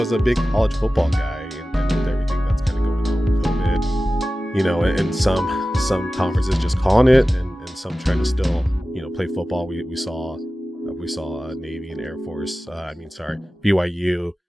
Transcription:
Already playing: A3 C#4 C#5 D#5
0.00 C#4 F#4 G#4
0.19 kick
0.36 F#1 C#5, snare, closed hi-hat
0.58 kick
0.74 closed hi-hat
0.96 C#2, snare
1.13 F#5, kick, closed hi-hat
1.51 closed hi-hat
1.73 F#1 D#5, snare
1.90 A3 C#4 F#4 G#4, snare, closed hi-hat
2.28 C#5, closed hi-hat
2.50 kick
2.67 A1 A3 C#4 E4 G#4, kick, closed hi-hat
3.04 A3 C#4 E4, closed hi-hat
3.09 G#4
3.27 kick
3.44 E1 G#4, snare, closed hi-hat
3.66 kick
3.82 open hi-hat
4.05 E1
4.21 C#5, closed hi-hat
4.58 A3 C#4 E4, closed hi-hat
4.62 G#4
4.81 kick
4.98 snare, closed hi-hat
5.20 kick
5.36 B4, closed hi-hat
5.75 B3 C#4 D#4 F#4 C#5, kick, closed hi-hat
6.13 B3 C#4 D#4 F#4, closed hi-hat
6.35 kick
6.51 B1, snare, closed hi-hat
6.73 kick
6.90 closed hi-hat
7.12 F#1, snare
7.28 kick, closed hi-hat
7.67 closed hi-hat
7.90 snare
8.05 B1 B3 C#4 D#4 F#4, snare, closed hi-hat
8.44 snare, closed hi-hat
8.66 kick
8.82 B3 C#4 E4 G#4, closed hi-hat
9.19 B3 C#4 E4, closed hi-hat
9.24 G#4
9.59 closed hi-hat
9.98 open hi-hat
10.36 closed hi-hat
10.73 B3 C#4 E4, closed hi-hat
10.78 G#4
11.13 closed hi-hat
11.52 closed hi-hat
11.90 A3 C#4 F#4 G#4, closed hi-hat
12.28 A3 C#4 F#4 G#4, closed hi-hat
12.67 closed hi-hat
13.05 closed hi-hat
13.28 snare
13.44 closed hi-hat

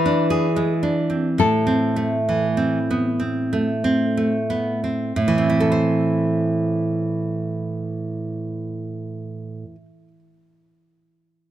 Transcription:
Already playing: E3 B4
0.06 D4
0.30 G#4
0.56 G#3
0.83 D4
1.10 C4
1.38 A2 A4
1.67 C4
1.96 A3
2.29 E3
2.57 C4
2.91 B3
3.20 C4
3.53 A3
3.84 C4
4.17 A3
4.50 B3
4.84 C4
5.16 A2
5.28 E3
5.38 C4
5.50 E4
5.60 A4
5.72 C5

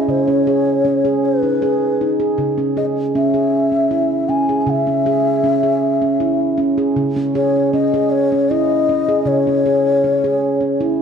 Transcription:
Already playing: G#4 D#5
0.08 C#3 C5
0.21 C#5
0.28 C#4
0.47 G#4
0.85 C#4
1.05 G#4
1.25 B4
1.43 D#4
1.62 G#4
2.01 D#4
2.20 G#4
2.38 C#3
2.58 C#4
2.77 G#4 D#5
3.15 C#4 E5
3.34 G#4
3.72 C#4
3.91 E4
4.29 C#4 G#5
4.49 G#4
4.62 G#5
4.67 C#3
4.71 E5
4.87 C#4
5.06 G#4
5.44 C#4
5.63 G#4
6.02 C#4
6.20 E4
6.58 C#4
6.78 G#4
6.96 C#3
7.16 C#4
7.35 G#4 C#5
7.73 C#4 D#5
7.94 G#4
8.11 C#5
8.32 C#4
8.50 E4 D#5
8.89 C#4
9.09 G#4
9.26 C#3 C#5
9.47 C#4
9.66 G#4
10.04 C#4
10.24 G#4
10.61 C#4
10.80 E4

